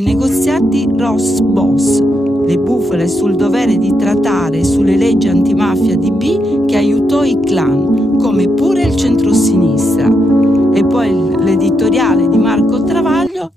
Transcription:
X:1
M:9/8
L:1/16
Q:3/8=40
K:F#m
V:1 name="Grand piano"
F,, F A, C F A, C G C G F E F C A, C G C | F,, F A, C F A, C G C G F E F C A, C G C | F,, E A, C E A, C F C F E D E C A, C F C |]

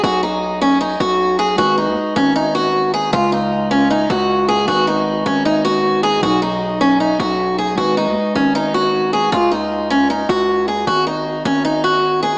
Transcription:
X:1
M:4/4
L:1/16
Q:1/4=155
K:G#dor
V:1 name="Steel-string acoustic guitar"
F2 D4 C2 D2 F4 G2 | F2 D4 C2 D2 F4 G2 | E2 D4 C2 D2 F4 G2 | F2 D4 C2 D2 F4 G2 |
F2 D4 C2 D2 F4 G2 | F2 D4 C2 D2 F4 G2 | E2 D4 C2 D2 F4 G2 | F2 D4 C2 D2 F4 G2 |]
V:2 name="Tine electric piano"
z16 | [G,DB]16 | [C,G,e]16 | [G,DB]16 |
[B,,F,D]16 | [G,DB]16 | z16 | z16 |]
V:3 name="808-style bass" clef=bass
B,,,8- B,,,2 B,,,6 | G,,,3 D,, z2 G,,,8- G,,,2 | C,,8- C,,2 C,,6 | G,,,6 G,,,8- G,,,2 |
B,,,8- B,,,2 B,,,6 | G,,,3 D,, z2 G,,,8- G,,,2 | C,,8- C,,2 C,,6 | G,,,6 G,,,8- G,,,2 |]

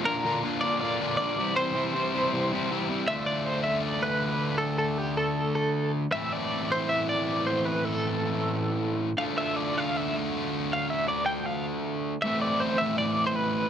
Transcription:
X:1
M:4/4
L:1/16
Q:1/4=158
K:Cmix
V:1 name="Clean electric guitar"
B4 z2 d2 d4 d4 | c12- c2 z2 | [K:Ddor] e2 d2 c2 e2 d2 B6 | A2 A2 G2 A4 A4 z2 |
e2 d4 c2 e2 d4 c2 | B2 A12 z2 | f2 e2 d2 f2 e2 z6 | f2 e2 d2 g2 f2 z6 |
e2 d2 c2 e2 d3 c B4 |]
V:2 name="Distorted electric guitar"
[B,,D,B,DF]2 [B,,D,B,DF]2 [B,,D,B,DF]2 [B,,D,B,DF]2 [B,,D,B,DF]2 [B,,D,B,DF]2 [B,,D,B,DF]2 [C,E,G,CE]2 | [C,E,G,CE]2 [C,E,G,CE]2 [C,E,G,CE]2 [C,E,G,CE]2 [C,E,G,CE]2 [C,E,G,CE]2 [C,E,G,CE]2 [C,E,G,CE]2 | [K:Ddor] [D,A,DF]16- | [D,A,DF]16 |
[A,,E,A,CE]16- | [A,,E,A,CE]16 | [D,A,DF]16- | [D,A,DF]16 |
[A,,E,A,CE]16 |]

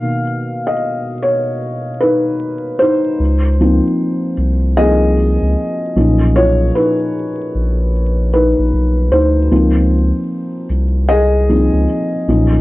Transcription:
X:1
M:4/4
L:1/16
Q:"Swing 16ths" 1/4=76
K:Db
V:1 name="Felt piano"
f3 e3 d4 [E_c]4 [E=c]2- | [Ec]6 z2 [Ae]8 | [Fd]2 [E_c]8 [Ec]4 [E=c]2- | [Ec]6 z2 [Ae]8 |]
V:2 name="Felt piano"
[_C,E,B,]2 z12 z2 | z2 [F,B,CE]6 [F,B,CE]2 z4 [B,,F,DE]2- | [B,,F,DE]12- [B,,F,DE]2 z2 | [F,B,CE]6 z4 [F,B,CE]2 z2 [B,,F,DE]2 |]
V:3 name="Sub bass" clef=bass
z16 | D,,3 z3 C,,4- C,, D,, z2 _C,,2- | _C,,2 z4 B,,,4- B,,, B,,, C,,2 =D,,2 | D,,3 z3 C,,4- C,, D,, z2 _C,,2 |]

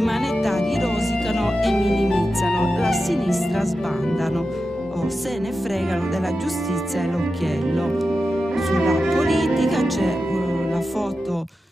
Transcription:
X:1
M:6/8
L:1/16
Q:3/8=85
K:F
V:1 name="Violin"
A2 d4 f6 | e2 g4 a2 b2 a2 | g f d2 e f e2 d2 =B2 | c6 z6 |
A12 | B6 d6 | c6 B6 | c6 e2 d2 c2 |]
V:2 name="Cello"
z4 F,2 z4 F,2 | z4 E,2 z4 F,2 | z4 F,2 z4 F,2 | z4 F,2 C2 A,2 G,2 |
F2 D2 E2 D4 C2 | D2 B,2 C2 B,6 | G2 E2 F2 E2 C2 D2 | E6 z6 |]
V:3 name="Grand piano"
D,,2 A,2 [DF]2 B,,,2 B,2 [DF]2 | B,,,2 G,2 [CE]2 A,,,2 F,2 [CF]2 | D,,2 F,2 [B,F]2 D,,2 G,2 [=B,F]2 | C,,2 A,2 [CF]2 C,,2 G,2 [CE]2 |
F,,2 A,2 C2 F2 A2 F2 | F,,2 G,2 D2 G2 D2 G2 | E,,2 G,2 [CG]2 D,,2 F,2 [B,B]2 | C,,2 G,2 C2 G2 C2 G2 |]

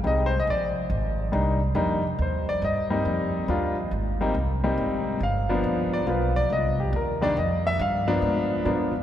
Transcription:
X:1
M:3/4
L:1/16
Q:"Swing" 1/4=139
K:Cm
V:1 name="Grand piano"
e G c e d2 z6 | z8 c2 d2 | e12 | z12 |
f6 d2 =B2 d2 | e2 G2 B2 d2 e2 =e2 | f6 z6 |]
V:2 name="Grand piano"
[G,A,CE]2 z8 z2 | [G,B,DE]2 z2 [G,B,DE]2 z6 | z2 [G,B,CE]6 [G,B,DF]2 z2 | z2 [G,B,CE]2 z2 [G,B,CE]6 |
z2 [F,^A,=B,D]6 [F,A,B,F]2 z2 | z6 [E,G,B,D]2 z4 | z2 [F,^A,=B,D]6 [F,A,B,D]2 z2 |]
V:3 name="Upright bass" clef=bass
C,,4 B,,,4 A,,,4 | C,,4 F,,4 E,,4 | G,,4 F,,4 E,,4 | A,,,4 C,,4 A,,,4 |
G,,,4 ^A,,,4 =B,,,4 | C,,4 E,,4 F,,4 | G,,4 A,,4 ^A,,2 z2 |]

